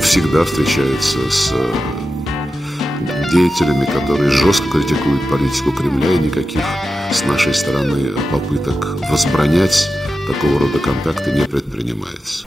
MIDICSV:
0, 0, Header, 1, 7, 480
1, 0, Start_track
1, 0, Tempo, 536673
1, 108, Time_signature, 4, 2, 24, 8
1, 10247, End_track
2, 0, Start_track
2, 0, Title_t, "Lead electric guitar"
2, 0, Program_c, 0, 29
2, 0, Note_on_c, 0, 74, 85
2, 116, Note_off_c, 0, 74, 0
2, 147, Note_on_c, 0, 67, 80
2, 1530, Note_off_c, 0, 67, 0
2, 2775, Note_on_c, 0, 74, 89
2, 2891, Note_off_c, 0, 74, 0
2, 2891, Note_on_c, 0, 77, 79
2, 2994, Note_off_c, 0, 77, 0
2, 3010, Note_on_c, 0, 82, 94
2, 3230, Note_off_c, 0, 82, 0
2, 3239, Note_on_c, 0, 77, 90
2, 3465, Note_off_c, 0, 77, 0
2, 3491, Note_on_c, 0, 77, 90
2, 3710, Note_off_c, 0, 77, 0
2, 3716, Note_on_c, 0, 74, 84
2, 3943, Note_off_c, 0, 74, 0
2, 3957, Note_on_c, 0, 64, 91
2, 5355, Note_off_c, 0, 64, 0
2, 5891, Note_on_c, 0, 74, 85
2, 5896, Note_on_c, 0, 79, 88
2, 6110, Note_off_c, 0, 74, 0
2, 6113, Note_off_c, 0, 79, 0
2, 6121, Note_on_c, 0, 74, 69
2, 6135, Note_on_c, 0, 77, 84
2, 6336, Note_off_c, 0, 74, 0
2, 6353, Note_off_c, 0, 77, 0
2, 6364, Note_on_c, 0, 70, 66
2, 6371, Note_on_c, 0, 74, 81
2, 6578, Note_off_c, 0, 70, 0
2, 6591, Note_off_c, 0, 74, 0
2, 6605, Note_on_c, 0, 74, 107
2, 7061, Note_off_c, 0, 74, 0
2, 8075, Note_on_c, 0, 77, 94
2, 8284, Note_off_c, 0, 77, 0
2, 8300, Note_on_c, 0, 74, 91
2, 8983, Note_off_c, 0, 74, 0
2, 9022, Note_on_c, 0, 67, 74
2, 9238, Note_off_c, 0, 67, 0
2, 9253, Note_on_c, 0, 65, 104
2, 9708, Note_off_c, 0, 65, 0
2, 9986, Note_on_c, 0, 74, 96
2, 10247, Note_off_c, 0, 74, 0
2, 10247, End_track
3, 0, Start_track
3, 0, Title_t, "Tine electric piano"
3, 0, Program_c, 1, 4
3, 105, Note_on_c, 1, 59, 70
3, 106, Note_on_c, 1, 57, 77
3, 106, Note_on_c, 1, 62, 73
3, 111, Note_on_c, 1, 65, 83
3, 339, Note_off_c, 1, 59, 0
3, 340, Note_off_c, 1, 57, 0
3, 340, Note_off_c, 1, 62, 0
3, 342, Note_off_c, 1, 65, 0
3, 464, Note_on_c, 1, 57, 68
3, 467, Note_on_c, 1, 62, 70
3, 469, Note_on_c, 1, 59, 71
3, 469, Note_on_c, 1, 64, 81
3, 1086, Note_off_c, 1, 57, 0
3, 1088, Note_off_c, 1, 62, 0
3, 1089, Note_off_c, 1, 59, 0
3, 1089, Note_off_c, 1, 64, 0
3, 1315, Note_on_c, 1, 76, 63
3, 1423, Note_off_c, 1, 76, 0
3, 1427, Note_on_c, 1, 77, 67
3, 1538, Note_off_c, 1, 77, 0
3, 1541, Note_on_c, 1, 79, 66
3, 1648, Note_on_c, 1, 57, 79
3, 1651, Note_on_c, 1, 59, 67
3, 1653, Note_on_c, 1, 62, 73
3, 1654, Note_on_c, 1, 64, 83
3, 1989, Note_off_c, 1, 79, 0
3, 2016, Note_off_c, 1, 57, 0
3, 2018, Note_off_c, 1, 59, 0
3, 2019, Note_off_c, 1, 62, 0
3, 2019, Note_off_c, 1, 64, 0
3, 2620, Note_on_c, 1, 57, 69
3, 2620, Note_on_c, 1, 60, 60
3, 2624, Note_on_c, 1, 64, 63
3, 2627, Note_on_c, 1, 66, 78
3, 2700, Note_off_c, 1, 57, 0
3, 2700, Note_off_c, 1, 60, 0
3, 2702, Note_off_c, 1, 64, 0
3, 2703, Note_off_c, 1, 66, 0
3, 2744, Note_on_c, 1, 57, 75
3, 2745, Note_on_c, 1, 60, 67
3, 2747, Note_on_c, 1, 64, 67
3, 2750, Note_on_c, 1, 66, 77
3, 3055, Note_off_c, 1, 57, 0
3, 3056, Note_off_c, 1, 60, 0
3, 3057, Note_off_c, 1, 64, 0
3, 3058, Note_off_c, 1, 66, 0
3, 3209, Note_on_c, 1, 57, 83
3, 3212, Note_on_c, 1, 60, 65
3, 3214, Note_on_c, 1, 64, 76
3, 3221, Note_on_c, 1, 66, 84
3, 3372, Note_off_c, 1, 57, 0
3, 3374, Note_off_c, 1, 60, 0
3, 3375, Note_off_c, 1, 64, 0
3, 3378, Note_off_c, 1, 66, 0
3, 3458, Note_on_c, 1, 57, 82
3, 3459, Note_on_c, 1, 64, 68
3, 3463, Note_on_c, 1, 60, 78
3, 3465, Note_on_c, 1, 69, 87
3, 3539, Note_off_c, 1, 57, 0
3, 3539, Note_off_c, 1, 64, 0
3, 3542, Note_off_c, 1, 60, 0
3, 3543, Note_off_c, 1, 69, 0
3, 3589, Note_on_c, 1, 57, 79
3, 3592, Note_on_c, 1, 60, 69
3, 3592, Note_on_c, 1, 64, 73
3, 3595, Note_on_c, 1, 66, 77
3, 3742, Note_off_c, 1, 57, 0
3, 3743, Note_off_c, 1, 60, 0
3, 3743, Note_off_c, 1, 64, 0
3, 3745, Note_off_c, 1, 66, 0
3, 3824, Note_on_c, 1, 57, 60
3, 3827, Note_on_c, 1, 66, 77
3, 3828, Note_on_c, 1, 60, 63
3, 3828, Note_on_c, 1, 64, 63
3, 3901, Note_off_c, 1, 57, 0
3, 3903, Note_off_c, 1, 66, 0
3, 3904, Note_off_c, 1, 60, 0
3, 3904, Note_off_c, 1, 64, 0
3, 3926, Note_on_c, 1, 58, 85
3, 3929, Note_on_c, 1, 64, 74
3, 3931, Note_on_c, 1, 62, 73
3, 3932, Note_on_c, 1, 67, 85
3, 4168, Note_off_c, 1, 58, 0
3, 4170, Note_off_c, 1, 64, 0
3, 4171, Note_off_c, 1, 62, 0
3, 4171, Note_off_c, 1, 67, 0
3, 4292, Note_on_c, 1, 58, 74
3, 4295, Note_on_c, 1, 62, 69
3, 4295, Note_on_c, 1, 64, 69
3, 4297, Note_on_c, 1, 69, 88
3, 4920, Note_off_c, 1, 58, 0
3, 4921, Note_off_c, 1, 62, 0
3, 4921, Note_off_c, 1, 64, 0
3, 4922, Note_off_c, 1, 69, 0
3, 5492, Note_on_c, 1, 58, 79
3, 5492, Note_on_c, 1, 64, 82
3, 5496, Note_on_c, 1, 62, 72
3, 5496, Note_on_c, 1, 70, 101
3, 5858, Note_off_c, 1, 58, 0
3, 5858, Note_off_c, 1, 64, 0
3, 5860, Note_off_c, 1, 62, 0
3, 5860, Note_off_c, 1, 70, 0
3, 6461, Note_on_c, 1, 59, 70
3, 6466, Note_on_c, 1, 65, 59
3, 6468, Note_on_c, 1, 62, 69
3, 6469, Note_on_c, 1, 69, 80
3, 6541, Note_off_c, 1, 59, 0
3, 6543, Note_off_c, 1, 65, 0
3, 6544, Note_off_c, 1, 62, 0
3, 6544, Note_off_c, 1, 69, 0
3, 6581, Note_on_c, 1, 65, 71
3, 6582, Note_on_c, 1, 59, 78
3, 6583, Note_on_c, 1, 69, 90
3, 6587, Note_on_c, 1, 62, 71
3, 6894, Note_off_c, 1, 65, 0
3, 6895, Note_off_c, 1, 59, 0
3, 6895, Note_off_c, 1, 69, 0
3, 6897, Note_off_c, 1, 62, 0
3, 7056, Note_on_c, 1, 59, 92
3, 7056, Note_on_c, 1, 62, 77
3, 7056, Note_on_c, 1, 65, 71
3, 7062, Note_on_c, 1, 69, 99
3, 7217, Note_off_c, 1, 59, 0
3, 7217, Note_off_c, 1, 62, 0
3, 7217, Note_off_c, 1, 65, 0
3, 7220, Note_off_c, 1, 69, 0
3, 7297, Note_on_c, 1, 65, 93
3, 7302, Note_on_c, 1, 59, 96
3, 7302, Note_on_c, 1, 62, 97
3, 7303, Note_on_c, 1, 69, 100
3, 7379, Note_off_c, 1, 65, 0
3, 7381, Note_off_c, 1, 59, 0
3, 7382, Note_off_c, 1, 62, 0
3, 7382, Note_off_c, 1, 69, 0
3, 7412, Note_on_c, 1, 59, 109
3, 7413, Note_on_c, 1, 65, 91
3, 7415, Note_on_c, 1, 62, 95
3, 7423, Note_on_c, 1, 67, 106
3, 7574, Note_off_c, 1, 59, 0
3, 7575, Note_off_c, 1, 65, 0
3, 7576, Note_off_c, 1, 62, 0
3, 7579, Note_off_c, 1, 67, 0
3, 7648, Note_on_c, 1, 59, 90
3, 7652, Note_on_c, 1, 62, 74
3, 7653, Note_on_c, 1, 65, 78
3, 7657, Note_on_c, 1, 71, 93
3, 7735, Note_off_c, 1, 59, 0
3, 7736, Note_off_c, 1, 62, 0
3, 7737, Note_off_c, 1, 65, 0
3, 7739, Note_off_c, 1, 71, 0
3, 7774, Note_on_c, 1, 59, 101
3, 7775, Note_on_c, 1, 62, 83
3, 7780, Note_on_c, 1, 65, 91
3, 7783, Note_on_c, 1, 69, 117
3, 8013, Note_off_c, 1, 59, 0
3, 8014, Note_off_c, 1, 62, 0
3, 8016, Note_off_c, 1, 65, 0
3, 8018, Note_off_c, 1, 69, 0
3, 8137, Note_on_c, 1, 62, 68
3, 8138, Note_on_c, 1, 59, 82
3, 8140, Note_on_c, 1, 65, 66
3, 8142, Note_on_c, 1, 69, 97
3, 8764, Note_off_c, 1, 62, 0
3, 8765, Note_off_c, 1, 59, 0
3, 8766, Note_off_c, 1, 65, 0
3, 8767, Note_off_c, 1, 69, 0
3, 9345, Note_on_c, 1, 59, 76
3, 9348, Note_on_c, 1, 65, 61
3, 9348, Note_on_c, 1, 67, 89
3, 9349, Note_on_c, 1, 62, 70
3, 9707, Note_off_c, 1, 59, 0
3, 9709, Note_off_c, 1, 62, 0
3, 9709, Note_off_c, 1, 65, 0
3, 9709, Note_off_c, 1, 67, 0
3, 10247, End_track
4, 0, Start_track
4, 0, Title_t, "Clean electric guitar"
4, 0, Program_c, 2, 27
4, 578, Note_on_c, 2, 43, 69
4, 586, Note_on_c, 2, 53, 61
4, 589, Note_on_c, 2, 59, 77
4, 597, Note_on_c, 2, 62, 82
4, 727, Note_off_c, 2, 43, 0
4, 731, Note_off_c, 2, 53, 0
4, 732, Note_off_c, 2, 59, 0
4, 736, Note_off_c, 2, 62, 0
4, 828, Note_on_c, 2, 62, 56
4, 841, Note_on_c, 2, 59, 46
4, 854, Note_on_c, 2, 53, 47
4, 972, Note_off_c, 2, 62, 0
4, 978, Note_off_c, 2, 59, 0
4, 985, Note_off_c, 2, 53, 0
4, 1540, Note_on_c, 2, 43, 84
4, 1549, Note_on_c, 2, 53, 80
4, 1554, Note_on_c, 2, 59, 88
4, 1563, Note_on_c, 2, 62, 92
4, 1687, Note_off_c, 2, 43, 0
4, 1691, Note_off_c, 2, 53, 0
4, 1694, Note_off_c, 2, 59, 0
4, 1698, Note_off_c, 2, 62, 0
4, 2025, Note_on_c, 2, 50, 84
4, 2028, Note_on_c, 2, 57, 80
4, 2037, Note_on_c, 2, 60, 79
4, 2044, Note_on_c, 2, 66, 81
4, 2169, Note_off_c, 2, 50, 0
4, 2171, Note_off_c, 2, 57, 0
4, 2175, Note_off_c, 2, 60, 0
4, 2179, Note_off_c, 2, 66, 0
4, 2499, Note_on_c, 2, 50, 78
4, 2507, Note_on_c, 2, 57, 79
4, 2512, Note_on_c, 2, 60, 74
4, 2519, Note_on_c, 2, 66, 93
4, 2646, Note_off_c, 2, 50, 0
4, 2650, Note_off_c, 2, 57, 0
4, 2653, Note_off_c, 2, 60, 0
4, 2656, Note_off_c, 2, 66, 0
4, 2735, Note_on_c, 2, 66, 51
4, 2749, Note_on_c, 2, 60, 42
4, 2761, Note_on_c, 2, 57, 44
4, 2884, Note_off_c, 2, 66, 0
4, 2891, Note_off_c, 2, 60, 0
4, 2897, Note_off_c, 2, 57, 0
4, 3464, Note_on_c, 2, 50, 79
4, 3468, Note_on_c, 2, 57, 84
4, 3474, Note_on_c, 2, 60, 77
4, 3479, Note_on_c, 2, 66, 79
4, 3608, Note_off_c, 2, 50, 0
4, 3610, Note_off_c, 2, 57, 0
4, 3614, Note_off_c, 2, 60, 0
4, 3616, Note_off_c, 2, 66, 0
4, 3938, Note_on_c, 2, 48, 62
4, 3946, Note_on_c, 2, 55, 72
4, 3952, Note_on_c, 2, 58, 76
4, 3959, Note_on_c, 2, 64, 85
4, 4085, Note_off_c, 2, 48, 0
4, 4089, Note_off_c, 2, 55, 0
4, 4092, Note_off_c, 2, 58, 0
4, 4096, Note_off_c, 2, 64, 0
4, 4416, Note_on_c, 2, 48, 74
4, 4422, Note_on_c, 2, 55, 67
4, 4428, Note_on_c, 2, 58, 83
4, 4435, Note_on_c, 2, 64, 75
4, 4564, Note_off_c, 2, 48, 0
4, 4567, Note_off_c, 2, 55, 0
4, 4570, Note_off_c, 2, 58, 0
4, 4574, Note_off_c, 2, 64, 0
4, 4653, Note_on_c, 2, 64, 59
4, 4668, Note_on_c, 2, 58, 52
4, 4679, Note_on_c, 2, 55, 45
4, 4803, Note_off_c, 2, 64, 0
4, 4810, Note_off_c, 2, 58, 0
4, 4816, Note_off_c, 2, 55, 0
4, 5374, Note_on_c, 2, 48, 89
4, 5380, Note_on_c, 2, 55, 92
4, 5388, Note_on_c, 2, 58, 89
4, 5393, Note_on_c, 2, 64, 93
4, 5523, Note_off_c, 2, 48, 0
4, 5526, Note_off_c, 2, 55, 0
4, 5531, Note_off_c, 2, 58, 0
4, 5533, Note_off_c, 2, 64, 0
4, 5860, Note_on_c, 2, 43, 73
4, 5868, Note_on_c, 2, 53, 80
4, 5876, Note_on_c, 2, 59, 76
4, 5876, Note_on_c, 2, 62, 91
4, 6007, Note_off_c, 2, 43, 0
4, 6010, Note_off_c, 2, 53, 0
4, 6014, Note_off_c, 2, 59, 0
4, 6014, Note_off_c, 2, 62, 0
4, 6336, Note_on_c, 2, 43, 71
4, 6344, Note_on_c, 2, 53, 65
4, 6351, Note_on_c, 2, 59, 83
4, 6355, Note_on_c, 2, 62, 81
4, 6485, Note_off_c, 2, 43, 0
4, 6489, Note_off_c, 2, 53, 0
4, 6492, Note_off_c, 2, 59, 0
4, 6494, Note_off_c, 2, 62, 0
4, 6574, Note_on_c, 2, 62, 59
4, 6588, Note_on_c, 2, 59, 46
4, 6601, Note_on_c, 2, 53, 41
4, 6724, Note_off_c, 2, 62, 0
4, 6731, Note_off_c, 2, 59, 0
4, 6737, Note_off_c, 2, 53, 0
4, 7302, Note_on_c, 2, 43, 94
4, 7306, Note_on_c, 2, 53, 94
4, 7314, Note_on_c, 2, 59, 107
4, 7315, Note_on_c, 2, 62, 103
4, 7448, Note_off_c, 2, 43, 0
4, 7450, Note_off_c, 2, 53, 0
4, 7454, Note_off_c, 2, 59, 0
4, 7455, Note_off_c, 2, 62, 0
4, 8265, Note_on_c, 2, 43, 79
4, 8270, Note_on_c, 2, 53, 70
4, 8278, Note_on_c, 2, 59, 75
4, 8280, Note_on_c, 2, 62, 83
4, 8410, Note_off_c, 2, 43, 0
4, 8413, Note_off_c, 2, 53, 0
4, 8417, Note_off_c, 2, 59, 0
4, 8418, Note_off_c, 2, 62, 0
4, 9228, Note_on_c, 2, 43, 73
4, 9232, Note_on_c, 2, 53, 80
4, 9240, Note_on_c, 2, 59, 81
4, 9244, Note_on_c, 2, 62, 89
4, 9373, Note_off_c, 2, 43, 0
4, 9375, Note_off_c, 2, 53, 0
4, 9379, Note_off_c, 2, 59, 0
4, 9381, Note_off_c, 2, 62, 0
4, 9703, Note_on_c, 2, 43, 69
4, 9710, Note_on_c, 2, 53, 65
4, 9713, Note_on_c, 2, 59, 68
4, 9721, Note_on_c, 2, 62, 75
4, 9851, Note_off_c, 2, 43, 0
4, 9854, Note_off_c, 2, 53, 0
4, 9856, Note_off_c, 2, 59, 0
4, 9860, Note_off_c, 2, 62, 0
4, 10182, Note_on_c, 2, 43, 64
4, 10185, Note_on_c, 2, 53, 66
4, 10190, Note_on_c, 2, 59, 58
4, 10199, Note_on_c, 2, 62, 68
4, 10247, Note_off_c, 2, 43, 0
4, 10247, Note_off_c, 2, 53, 0
4, 10247, Note_off_c, 2, 59, 0
4, 10247, Note_off_c, 2, 62, 0
4, 10247, End_track
5, 0, Start_track
5, 0, Title_t, "Fingered electric bass"
5, 0, Program_c, 3, 33
5, 116, Note_on_c, 3, 31, 110
5, 690, Note_off_c, 3, 31, 0
5, 834, Note_on_c, 3, 31, 91
5, 1409, Note_off_c, 3, 31, 0
5, 1553, Note_on_c, 3, 35, 92
5, 1765, Note_off_c, 3, 35, 0
5, 1790, Note_on_c, 3, 38, 79
5, 2004, Note_off_c, 3, 38, 0
5, 2027, Note_on_c, 3, 38, 114
5, 2219, Note_off_c, 3, 38, 0
5, 2263, Note_on_c, 3, 50, 84
5, 3034, Note_off_c, 3, 50, 0
5, 3586, Note_on_c, 3, 38, 100
5, 3949, Note_on_c, 3, 36, 104
5, 3963, Note_off_c, 3, 38, 0
5, 4525, Note_off_c, 3, 36, 0
5, 4666, Note_on_c, 3, 36, 89
5, 5340, Note_off_c, 3, 36, 0
5, 5508, Note_on_c, 3, 36, 96
5, 5699, Note_off_c, 3, 36, 0
5, 5866, Note_on_c, 3, 31, 116
5, 6058, Note_off_c, 3, 31, 0
5, 6102, Note_on_c, 3, 43, 84
5, 6875, Note_off_c, 3, 43, 0
5, 7431, Note_on_c, 3, 31, 108
5, 7718, Note_off_c, 3, 31, 0
5, 7786, Note_on_c, 3, 31, 110
5, 8365, Note_off_c, 3, 31, 0
5, 8517, Note_on_c, 3, 31, 97
5, 9189, Note_off_c, 3, 31, 0
5, 9360, Note_on_c, 3, 31, 96
5, 9549, Note_off_c, 3, 31, 0
5, 9711, Note_on_c, 3, 31, 104
5, 9903, Note_off_c, 3, 31, 0
5, 9954, Note_on_c, 3, 43, 81
5, 10247, Note_off_c, 3, 43, 0
5, 10247, End_track
6, 0, Start_track
6, 0, Title_t, "Muted fingered electric bass strokes"
6, 3471, Note_on_c, 9, 29, 40
6, 3560, Note_off_c, 9, 29, 0
6, 5746, Note_on_c, 9, 29, 38
6, 5835, Note_off_c, 9, 29, 0
6, 7314, Note_on_c, 9, 29, 40
6, 7404, Note_off_c, 9, 29, 0
6, 9598, Note_on_c, 9, 29, 38
6, 9688, Note_off_c, 9, 29, 0
6, 10247, End_track
7, 0, Start_track
7, 0, Title_t, "Drums"
7, 114, Note_on_c, 9, 36, 97
7, 117, Note_on_c, 9, 42, 76
7, 203, Note_off_c, 9, 36, 0
7, 206, Note_off_c, 9, 42, 0
7, 357, Note_on_c, 9, 42, 57
7, 446, Note_off_c, 9, 42, 0
7, 592, Note_on_c, 9, 42, 84
7, 604, Note_on_c, 9, 38, 115
7, 681, Note_off_c, 9, 42, 0
7, 694, Note_off_c, 9, 38, 0
7, 835, Note_on_c, 9, 46, 71
7, 924, Note_off_c, 9, 46, 0
7, 1077, Note_on_c, 9, 42, 76
7, 1167, Note_off_c, 9, 42, 0
7, 1310, Note_on_c, 9, 36, 75
7, 1312, Note_on_c, 9, 42, 60
7, 1399, Note_off_c, 9, 36, 0
7, 1401, Note_off_c, 9, 42, 0
7, 1548, Note_on_c, 9, 42, 79
7, 1561, Note_on_c, 9, 38, 105
7, 1638, Note_off_c, 9, 42, 0
7, 1650, Note_off_c, 9, 38, 0
7, 1667, Note_on_c, 9, 36, 82
7, 1756, Note_off_c, 9, 36, 0
7, 1787, Note_on_c, 9, 42, 60
7, 1876, Note_off_c, 9, 42, 0
7, 2026, Note_on_c, 9, 36, 104
7, 2026, Note_on_c, 9, 42, 84
7, 2115, Note_off_c, 9, 36, 0
7, 2116, Note_off_c, 9, 42, 0
7, 2264, Note_on_c, 9, 42, 67
7, 2354, Note_off_c, 9, 42, 0
7, 2499, Note_on_c, 9, 42, 87
7, 2511, Note_on_c, 9, 38, 103
7, 2588, Note_off_c, 9, 42, 0
7, 2601, Note_off_c, 9, 38, 0
7, 2743, Note_on_c, 9, 42, 63
7, 2833, Note_off_c, 9, 42, 0
7, 2981, Note_on_c, 9, 42, 78
7, 3071, Note_off_c, 9, 42, 0
7, 3221, Note_on_c, 9, 42, 65
7, 3311, Note_off_c, 9, 42, 0
7, 3460, Note_on_c, 9, 42, 74
7, 3473, Note_on_c, 9, 38, 97
7, 3550, Note_off_c, 9, 42, 0
7, 3562, Note_off_c, 9, 38, 0
7, 3585, Note_on_c, 9, 36, 81
7, 3675, Note_off_c, 9, 36, 0
7, 3706, Note_on_c, 9, 42, 53
7, 3795, Note_off_c, 9, 42, 0
7, 3945, Note_on_c, 9, 36, 102
7, 3947, Note_on_c, 9, 42, 79
7, 4034, Note_off_c, 9, 36, 0
7, 4037, Note_off_c, 9, 42, 0
7, 4186, Note_on_c, 9, 42, 60
7, 4275, Note_off_c, 9, 42, 0
7, 4423, Note_on_c, 9, 42, 83
7, 4435, Note_on_c, 9, 38, 118
7, 4512, Note_off_c, 9, 42, 0
7, 4525, Note_off_c, 9, 38, 0
7, 4666, Note_on_c, 9, 42, 54
7, 4755, Note_off_c, 9, 42, 0
7, 4909, Note_on_c, 9, 42, 72
7, 4998, Note_off_c, 9, 42, 0
7, 5143, Note_on_c, 9, 42, 63
7, 5232, Note_off_c, 9, 42, 0
7, 5384, Note_on_c, 9, 42, 73
7, 5396, Note_on_c, 9, 38, 98
7, 5473, Note_off_c, 9, 42, 0
7, 5486, Note_off_c, 9, 38, 0
7, 5505, Note_on_c, 9, 36, 79
7, 5515, Note_on_c, 9, 38, 35
7, 5594, Note_off_c, 9, 36, 0
7, 5605, Note_off_c, 9, 38, 0
7, 5622, Note_on_c, 9, 42, 57
7, 5712, Note_off_c, 9, 42, 0
7, 5865, Note_on_c, 9, 36, 101
7, 5865, Note_on_c, 9, 42, 74
7, 5954, Note_off_c, 9, 36, 0
7, 5954, Note_off_c, 9, 42, 0
7, 6108, Note_on_c, 9, 42, 69
7, 6121, Note_on_c, 9, 38, 40
7, 6198, Note_off_c, 9, 42, 0
7, 6210, Note_off_c, 9, 38, 0
7, 6348, Note_on_c, 9, 42, 86
7, 6361, Note_on_c, 9, 38, 117
7, 6438, Note_off_c, 9, 42, 0
7, 6450, Note_off_c, 9, 38, 0
7, 6590, Note_on_c, 9, 42, 58
7, 6679, Note_off_c, 9, 42, 0
7, 6826, Note_on_c, 9, 42, 89
7, 6915, Note_off_c, 9, 42, 0
7, 7066, Note_on_c, 9, 42, 62
7, 7155, Note_off_c, 9, 42, 0
7, 7309, Note_on_c, 9, 42, 85
7, 7321, Note_on_c, 9, 38, 102
7, 7398, Note_off_c, 9, 42, 0
7, 7411, Note_off_c, 9, 38, 0
7, 7427, Note_on_c, 9, 36, 91
7, 7517, Note_off_c, 9, 36, 0
7, 7543, Note_on_c, 9, 42, 57
7, 7633, Note_off_c, 9, 42, 0
7, 7785, Note_on_c, 9, 42, 79
7, 7788, Note_on_c, 9, 36, 107
7, 7874, Note_off_c, 9, 42, 0
7, 7877, Note_off_c, 9, 36, 0
7, 8026, Note_on_c, 9, 42, 65
7, 8116, Note_off_c, 9, 42, 0
7, 8267, Note_on_c, 9, 42, 90
7, 8279, Note_on_c, 9, 38, 116
7, 8356, Note_off_c, 9, 42, 0
7, 8369, Note_off_c, 9, 38, 0
7, 8504, Note_on_c, 9, 46, 74
7, 8594, Note_off_c, 9, 46, 0
7, 8746, Note_on_c, 9, 42, 75
7, 8835, Note_off_c, 9, 42, 0
7, 8986, Note_on_c, 9, 42, 55
7, 8990, Note_on_c, 9, 36, 73
7, 9076, Note_off_c, 9, 42, 0
7, 9080, Note_off_c, 9, 36, 0
7, 9240, Note_on_c, 9, 38, 59
7, 9330, Note_off_c, 9, 38, 0
7, 9362, Note_on_c, 9, 38, 63
7, 9451, Note_off_c, 9, 38, 0
7, 9481, Note_on_c, 9, 38, 80
7, 9571, Note_off_c, 9, 38, 0
7, 9603, Note_on_c, 9, 38, 94
7, 9692, Note_off_c, 9, 38, 0
7, 9708, Note_on_c, 9, 49, 86
7, 9710, Note_on_c, 9, 36, 101
7, 9798, Note_off_c, 9, 49, 0
7, 9800, Note_off_c, 9, 36, 0
7, 9947, Note_on_c, 9, 42, 63
7, 10037, Note_off_c, 9, 42, 0
7, 10190, Note_on_c, 9, 42, 81
7, 10202, Note_on_c, 9, 38, 106
7, 10247, Note_off_c, 9, 38, 0
7, 10247, Note_off_c, 9, 42, 0
7, 10247, End_track
0, 0, End_of_file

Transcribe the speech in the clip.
всегда встречается с деятелями, которые жестко критикуют политику Кремля и никаких с нашей стороны попыток возбранять такого рода контакты не предпринимается.